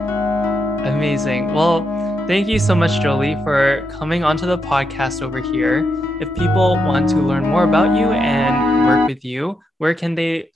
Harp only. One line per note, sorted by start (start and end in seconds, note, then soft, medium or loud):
0.00 0.78 C#4 medium
0.00 0.43 E4 medium
0.08 2.52 F#4 medium
0.44 2.17 E4 medium
0.78 1.48 C#4 medium
1.48 4.38 C#4 medium
2.18 3.58 E4 medium
2.88 5.32 F#4 medium
3.58 4.28 E4 medium
4.28 4.98 E4 medium
4.63 7.52 C#4 medium
4.99 5.39 E4 medium
5.33 5.74 D#4 medium
5.68 6.03 E4 medium
6.03 6.80 E4 medium
6.39 7.78 F#4 medium
6.74 7.44 D#4 medium
7.44 8.48 D#4 medium
7.79 8.83 F#4 medium
8.49 9.08 D#4 medium
8.84 9.08 F#4 medium